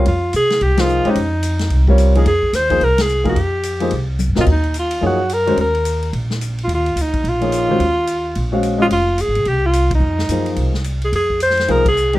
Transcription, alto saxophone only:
X:1
M:4/4
L:1/8
Q:"Swing" 1/4=216
K:Ebmix
V:1 name="Alto saxophone"
F2 A2 G F2 E- | E4- E z2 A | A2 c2 B A2 G- | G4- G z2 F |
E2 F2 _G2 B2 | B4 z3 F | F2 E2 F4- | F6 z F |
F2 A2 G F2 E- | E4- E z2 A | A2 c2 B A2 G |]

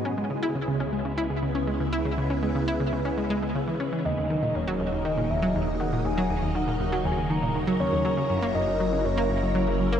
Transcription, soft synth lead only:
X:1
M:4/4
L:1/8
Q:1/4=120
K:D#phr
V:1 name="Soft synth lead"
z8 | z8 | d2 c2 d e z f | g2 f2 g a z c- |
c2 d2 c4 |]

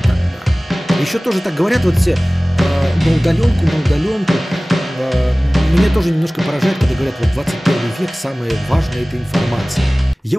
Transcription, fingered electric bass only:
X:1
M:4/4
L:1/8
Q:"Swing 16ths" 1/4=71
K:Fmix
V:1 name="Fingered electric bass" clef=bass
F,,, z3 F,,,3 B,,, | F,,, z3 C,,2 z2 | G,,, z3 G,,,3 C,, |]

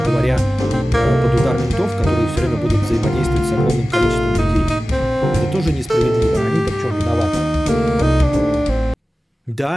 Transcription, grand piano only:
X:1
M:3/4
L:1/8
Q:"Swing" 1/4=181
K:Fmix
V:1 name="Grand piano"
z3 [E,A,DGc]3 | [C,F,B,EA] z [D,G,CFB] z3 | [D,G,CFB]4- [D,G,CFB] z | [D,G,CFB]3 [D,G,CFA] z2 |
[C,F,B,EA]4- [C,F,B,EA] z | z [D,G,CFB]3 z2 | [C,F,CEA]4- [C,F,CEA] z | z4 [C,F,B,EA]2 |
[F,B,EAd] z [E,A,DGc] z3 |]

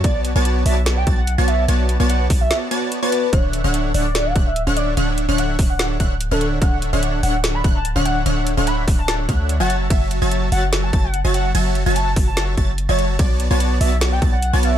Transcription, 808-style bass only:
X:1
M:4/4
L:1/16
Q:"Swing 16ths" 1/4=146
K:D
V:1 name="808-style bass" clef=bass
B,,,3 B,,,3 B,,,4 B,,,3 B,,,3 | B,,,3 B,,,3 B,,,2 z8 | D,,,3 D,,,3 D,,,4 D,,,3 D,,,3 | D,,,3 D,,,3 D,,,4 D,,,3 D,,,3 |
D,,,3 D,,,3 D,,,4 D,,,3 D,,,3 | D,,,3 D,,,3 D,,,4 D,,3 F,,,3 | F,,,3 F,,,3 F,,,4 F,,,3 F,,,3 | F,,,3 F,,,3 F,,,4 F,,,3 F,,,3 |
B,,,3 B,,,3 B,,,4 B,,,3 B,,,3 |]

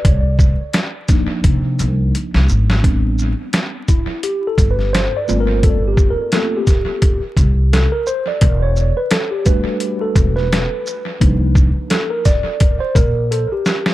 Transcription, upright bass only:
X:1
M:4/4
L:1/16
Q:"Swing 16ths" 1/4=86
K:C
V:1 name="Upright bass" clef=bass
C,,3 z4 z C,2 C,,2 z C,, ^G,,,2 | A,,,3 z6 z G,,,3 z G,,,2- | G,,,3 z6 z C,,3 z3 | E,,,3 z6 z E,,,3 z3 |
C,,3 z6 z _B,,,3 z3 |]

